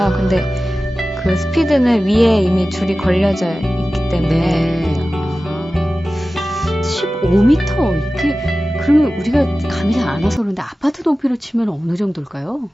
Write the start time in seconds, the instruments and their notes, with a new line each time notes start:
Already playing: tonewheel organ G3 B3 D4 F#4, lead electric guitar B4
0.05 fingered electric bass B1, tine electric piano F#4 G4 D5
0.35 fingered electric bass B1, tine electric piano F#4 G4 E5, lead electric guitar D5
0.65 tine electric piano F#4 G4 D5
0.95 tine electric piano F#4 G4 D5, lead electric guitar E5
1.24 fingered electric bass E2, tine electric piano F#4 G4 D5
1.29 lead electric guitar D5
1.55 tine electric piano F#4 G4 E5
1.86 tine electric piano F#4 G4 D5
2.13 fingered electric bass E2, tonewheel organ F#3 G3 B3 D4, tine electric piano F#4 G4 D5
2.45 tine electric piano F#4 G4 D5
2.73 tine electric piano F#4 G4 D5
3.02 fingered electric bass E2, tine electric piano F#4 G4 D5
3.33 tine electric piano F#4 G4 E5
3.63 fingered electric bass B1, tine electric piano F#4 G4 D5
3.92 fingered electric bass B1, tine electric piano F#4 G4 D5
4.23 tine electric piano F#4 G4 D5
4.52 tine electric piano F#4 G4 D5
4.82 fingered electric bass E2, tine electric piano F#4 G4 A4
5.13 tine electric piano F#4 G4 A4
5.44 tine electric piano F#4 G4 D5
5.72 fingered electric bass E2, tonewheel organ D3 F#3 G3 B3, tine electric piano F#4 G4
5.76 tine electric piano D5
6.05 tine electric piano F#4 G4 A4
6.34 tine electric piano F#4 G4 D5, lead electric guitar G4
6.63 fingered electric bass E2, tine electric piano F#4 G4 D5
6.67 lead electric guitar A4
6.94 tine electric piano F#4 G4 D5, lead electric guitar B4
7.24 fingered electric bass B1, tine electric piano F#4 G4 A4
7.53 fingered electric bass B1, tine electric piano F#4 G4 D5
7.60 lead electric guitar D5
7.84 tine electric piano F#4 G4 D5
8.14 tine electric piano F#4 G4 D5
8.19 lead electric guitar E5
8.44 fingered electric bass E2, tine electric piano F#4 G4 D5
8.48 lead electric guitar E5
8.75 tine electric piano F#4 G4 D5
9.03 tine electric piano F#4 G4 A4
9.33 fingered electric bass E2, tonewheel organ F#3 G3 B3 D4, tine electric piano F#4 G4 D5
9.64 tine electric piano F#4 G4 D5
9.92 tine electric piano F#4 G4 D5
10.24 fingered electric bass E2, tine electric piano F#4 G4 B4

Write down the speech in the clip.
아. 근데 그 스피드는 위에 이미 줄이 걸려져 있기 때문에 네. 아. 15m 이게 그러면 우리가 감이 잘 안 와서 그런데 아파트 높이로 치면 어느 정도일까요?